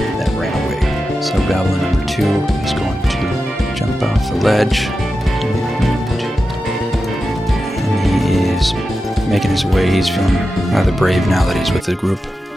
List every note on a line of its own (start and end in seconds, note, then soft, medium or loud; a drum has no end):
0.00 0.13 C#4 medium
0.00 0.13 G4 loud
0.00 0.80 A4 medium
0.00 0.13 A#4 loud
0.00 0.80 A5 medium
0.00 high conga medium
0.13 0.22 A2 loud
0.13 closed hi-hat soft
0.26 0.45 A2 loud
0.26 muted clean electric guitar stroke soft
0.26 kick loud
0.26 snare loud
0.26 closed hi-hat medium
0.26 tambourine medium
0.41 0.54 C#4 medium
0.41 0.55 G4 medium
0.41 0.54 A#4 medium
0.41 closed hi-hat soft
0.41 high conga medium
0.54 0.72 C#2 medium
0.54 0.65 C#4 medium
0.54 0.66 G4 medium
0.54 0.66 C#5 medium
0.54 open hi-hat medium
0.54 tambourine medium
0.54 low conga medium
0.69 muted clean electric guitar stroke soft
0.69 closed hi-hat soft
0.69 high conga medium
0.81 1.00 D2 loud
0.81 2.18 F4 medium
0.81 1.08 F4 loud
0.81 1.08 C5 loud
0.81 1.09 E5 loud
0.81 2.18 F5 loud
0.81 kick loud
0.81 closed hi-hat medium
0.81 tambourine medium
0.96 closed hi-hat soft
0.96 muted conga soft
1.09 1.28 D3 loud
1.09 muted clean electric guitar stroke medium
1.09 open hi-hat medium
1.09 high conga medium
1.24 1.35 F4 soft
1.24 1.35 C5 medium
1.24 1.34 E5 medium
1.24 closed hi-hat soft
1.37 1.56 D2 loud
1.37 1.52 F4 medium
1.37 1.52 C5 loud
1.37 1.53 E5 medium
1.37 kick loud
1.37 snare loud
1.37 closed hi-hat medium
1.37 tambourine loud
1.52 closed hi-hat medium
1.52 muted conga soft
1.65 1.83 D3 loud
1.65 muted clean electric guitar stroke soft
1.65 open hi-hat medium
1.65 tambourine medium
1.65 high conga medium
1.65 low conga medium
1.80 1.91 F4 medium
1.80 1.91 C5 medium
1.80 1.90 E5 medium
1.80 closed hi-hat medium
1.93 2.11 D2 loud
1.93 kick loud
1.93 closed hi-hat medium
1.93 muted conga soft
1.93 high conga medium
2.08 muted clean electric guitar stroke medium
2.08 snare soft
2.08 closed hi-hat soft
2.20 2.30 D3 loud
2.20 2.35 F4 medium
2.20 3.02 G4 medium
2.20 2.36 C5 medium
2.20 2.36 E5 medium
2.20 3.03 G5 medium
2.20 open hi-hat medium
2.20 tambourine medium
2.20 high conga medium
2.35 2.44 D3 loud
2.35 muted clean electric guitar stroke soft
2.35 closed hi-hat soft
2.48 2.78 D2 medium
2.48 muted clean electric guitar stroke soft
2.48 kick loud
2.48 snare loud
2.48 closed hi-hat medium
2.48 tambourine loud
2.63 2.76 F4 medium
2.63 2.76 C5 medium
2.63 2.76 E5 loud
2.63 closed hi-hat soft
2.63 high conga medium
2.76 2.95 B1 medium
2.76 2.88 F4 medium
2.76 2.88 C5 medium
2.76 2.89 F5 medium
2.76 open hi-hat medium
2.76 tambourine medium
2.76 low conga medium
2.91 muted clean electric guitar stroke soft
2.91 closed hi-hat soft
2.91 high conga medium
3.04 3.22 C2 loud
3.04 3.30 F4 loud
3.04 4.13 F4 medium
3.04 3.31 A#4 loud
3.04 3.31 D5 loud
3.04 4.14 F5 loud
3.04 kick loud
3.04 closed hi-hat medium
3.04 tambourine medium
3.18 closed hi-hat medium
3.18 muted conga soft
3.31 3.50 C3 loud
3.31 muted clean electric guitar stroke soft
3.31 open hi-hat medium
3.31 tambourine soft
3.31 high conga medium
3.46 3.57 F4 medium
3.46 3.56 A#4 medium
3.46 3.56 D5 medium
3.46 closed hi-hat soft
3.59 3.78 C2 medium
3.59 3.73 F4 medium
3.59 3.74 A#4 medium
3.59 3.73 D5 loud
3.59 kick loud
3.59 snare loud
3.59 closed hi-hat medium
3.59 tambourine loud
3.74 muted clean electric guitar stroke medium
3.74 closed hi-hat soft
3.74 muted conga soft
3.86 4.06 C3 loud
3.86 muted clean electric guitar stroke soft
3.86 open hi-hat medium
3.86 tambourine soft
3.86 high conga medium
3.86 low conga medium
4.01 4.12 F4 medium
4.01 4.12 A#4 medium
4.01 4.11 D5 medium
4.01 closed hi-hat medium
4.15 4.34 C2 loud
4.15 4.97 G4 medium
4.15 4.97 G5 loud
4.15 kick loud
4.15 closed hi-hat medium
4.15 tambourine soft
4.15 muted conga soft
4.15 high conga medium
4.30 muted clean electric guitar stroke soft
4.30 closed hi-hat soft
4.43 4.53 C3 loud
4.43 4.57 F4 medium
4.43 4.58 A#4 medium
4.43 4.57 D5 medium
4.43 open hi-hat medium
4.43 tambourine medium
4.43 high conga medium
4.58 4.67 C3 loud
4.58 closed hi-hat soft
4.70 4.89 C2 loud
4.70 muted clean electric guitar stroke soft
4.70 kick loud
4.70 snare loud
4.70 closed hi-hat medium
4.70 tambourine medium
4.85 4.98 F4 medium
4.85 4.98 A#4 medium
4.85 4.98 D5 medium
4.85 closed hi-hat soft
4.85 high conga medium
4.98 5.36 A#1 loud
4.98 5.09 D4 medium
4.98 6.35 A4 medium
4.98 5.10 A4 medium
4.98 5.10 D5 medium
4.98 6.35 A5 medium
4.98 open hi-hat medium
4.98 tambourine medium
4.98 low conga medium
5.13 muted clean electric guitar stroke soft
5.13 closed hi-hat soft
5.13 high conga medium
5.26 5.52 D4 loud
5.26 5.52 A4 loud
5.26 5.53 C5 loud
5.26 kick loud
5.26 closed hi-hat medium
5.26 tambourine medium
5.41 closed hi-hat soft
5.54 5.73 A#2 loud
5.54 muted clean electric guitar stroke soft
5.54 open hi-hat medium
5.54 high conga medium
5.69 5.79 D4 medium
5.69 5.79 A4 medium
5.69 5.78 C5 medium
5.69 closed hi-hat soft
5.80 6.01 A#1 medium
5.80 5.95 D4 medium
5.80 5.95 A4 loud
5.80 5.94 C5 loud
5.80 kick loud
5.80 snare loud
5.80 closed hi-hat medium
5.80 tambourine loud
5.96 muted clean electric guitar stroke medium
5.96 closed hi-hat medium
6.09 6.29 A#2 loud
6.09 muted clean electric guitar stroke soft
6.09 open hi-hat medium
6.09 tambourine medium
6.09 high conga medium
6.09 low conga medium
6.24 6.35 D4 medium
6.24 6.34 A4 medium
6.24 6.34 C5 medium
6.24 closed hi-hat medium
6.37 6.56 A#1 loud
6.37 7.20 A#4 medium
6.37 7.19 A#5 loud
6.37 kick loud
6.37 closed hi-hat medium
6.37 tambourine soft
6.37 muted conga soft
6.37 high conga medium
6.52 muted clean electric guitar stroke soft
6.52 closed hi-hat soft
6.52 muted conga soft
6.64 6.76 A#2 medium
6.64 6.79 D4 medium
6.64 6.79 A4 medium
6.64 6.79 C5 loud
6.64 open hi-hat medium
6.64 tambourine medium
6.64 high conga medium
6.80 6.89 A#2 loud
6.80 muted clean electric guitar stroke soft
6.80 closed hi-hat soft
6.93 7.12 A2 loud
6.93 muted clean electric guitar stroke soft
6.93 kick loud
6.93 snare loud
6.93 closed hi-hat medium
6.93 tambourine loud
6.93 muted conga soft
7.07 7.21 D4 medium
7.07 7.21 A4 medium
7.07 7.20 C5 medium
7.07 closed hi-hat soft
7.07 muted conga soft
7.07 high conga medium
7.20 7.58 A1 medium
7.20 7.32 A#3 medium
7.20 7.32 C#4 medium
7.20 8.85 A4 medium
7.20 7.33 A4 medium
7.20 8.85 A5 medium
7.20 open hi-hat medium
7.20 tambourine medium
7.20 low conga medium
7.35 muted clean electric guitar stroke soft
7.35 closed hi-hat soft
7.35 high conga medium
7.48 7.75 A#3 loud
7.48 7.75 C#4 loud
7.48 7.75 G4 loud
7.48 kick loud
7.48 closed hi-hat medium
7.48 tambourine medium
7.48 muted conga soft
7.64 closed hi-hat medium
7.64 muted conga soft
7.76 7.96 A2 loud
7.76 muted clean electric guitar stroke medium
7.76 open hi-hat medium
7.76 high conga medium
7.91 8.02 A#3 medium
7.91 8.02 C#4 medium
7.91 8.01 G4 medium
7.91 closed hi-hat soft
8.04 8.23 A1 loud
8.04 8.18 A#3 medium
8.04 8.19 C#4 loud
8.04 8.19 G4 loud
8.04 kick loud
8.04 snare loud
8.04 closed hi-hat medium
8.04 tambourine loud
8.20 muted clean electric guitar stroke soft
8.20 closed hi-hat soft
8.20 muted conga soft
8.33 8.52 A2 medium
8.33 muted clean electric guitar stroke soft
8.33 open hi-hat medium
8.33 tambourine medium
8.33 high conga medium
8.33 low conga loud
8.48 8.58 A#3 medium
8.48 8.58 C#4 medium
8.48 8.57 G4 medium
8.48 closed hi-hat medium
8.61 8.79 A1 loud
8.61 muted clean electric guitar stroke soft
8.61 kick loud
8.61 closed hi-hat medium
8.61 tambourine soft
8.61 high conga medium
8.75 8.88 A#3 medium
8.75 8.88 C#4 medium
8.75 8.88 G4 loud
8.75 snare soft
8.75 closed hi-hat soft
8.88 8.99 A2 loud
8.88 9.70 G4 medium
8.88 9.70 G5 medium
8.88 muted clean electric guitar stroke soft
8.88 open hi-hat medium
8.88 tambourine medium
8.88 high conga medium
9.03 9.12 A2 medium
9.03 muted clean electric guitar stroke soft
9.03 closed hi-hat soft
9.16 9.35 A2 medium
9.16 muted clean electric guitar stroke soft
9.16 kick loud
9.16 snare loud
9.16 closed hi-hat medium
9.16 tambourine loud
9.31 9.42 A#3 medium
9.31 9.44 C#4 medium
9.31 9.44 G4 medium
9.31 closed hi-hat soft
9.31 high conga medium
9.44 9.63 E1 medium
9.44 9.55 A#3 medium
9.44 9.56 C#4 medium
9.44 9.56 A4 medium
9.44 open hi-hat medium
9.44 tambourine medium
9.44 low conga medium
9.59 muted clean electric guitar stroke soft
9.59 closed hi-hat soft
9.59 high conga medium
9.72 9.91 F1 loud
9.72 9.98 A3 loud
9.72 9.99 E4 loud
9.72 10.82 F4 medium
9.72 9.99 G4 loud
9.72 10.82 F5 medium
9.72 kick loud
9.72 snare medium
9.72 tambourine medium
9.72 muted conga soft
9.88 snare medium
10.00 10.19 F2 loud
10.00 muted clean electric guitar stroke soft
10.00 high conga medium
10.15 10.26 A3 medium
10.15 10.25 E4 medium
10.15 10.25 G4 medium
10.15 snare medium
10.28 10.47 F1 loud
10.28 10.42 A3 medium
10.28 10.43 E4 medium
10.28 10.43 G4 loud
10.28 kick loud
10.28 high tom medium
10.28 tambourine loud
10.43 muted clean electric guitar stroke soft
10.43 high tom medium
10.43 muted conga soft
10.56 10.74 F2 loud
10.56 muted clean electric guitar stroke soft
10.56 high tom medium
10.56 tambourine medium
10.56 high conga medium
10.56 low conga medium
10.71 10.82 A3 medium
10.71 10.81 E4 medium
10.71 10.81 G4 medium
10.84 11.03 F1 loud
10.84 11.80 E4 medium
10.84 11.80 E5 loud
10.84 kick loud
10.84 mid tom loud
10.84 muted conga soft
10.84 high conga medium
10.99 muted clean electric guitar stroke soft
10.99 mid tom medium
10.99 muted conga soft
11.12 11.22 F2 medium
11.12 11.26 A3 medium
11.12 11.26 E4 loud
11.12 11.25 G4 loud
11.12 mid tom medium
11.12 tambourine medium
11.12 high conga medium
11.27 11.36 F2 loud
11.27 muted clean electric guitar stroke soft
11.27 mid tom medium
11.40 11.59 F1 loud
11.40 muted clean electric guitar stroke soft
11.40 kick loud
11.40 tambourine medium
11.54 11.67 A3 medium
11.54 11.67 E4 medium
11.54 11.67 G4 loud
11.54 floor tom loud
11.54 muted conga soft
11.54 high conga medium
11.68 11.80 B1 medium
11.68 11.79 A3 medium
11.68 11.79 E4 medium
11.68 11.80 A4 medium
11.68 floor tom loud
11.68 tambourine medium
11.68 low conga medium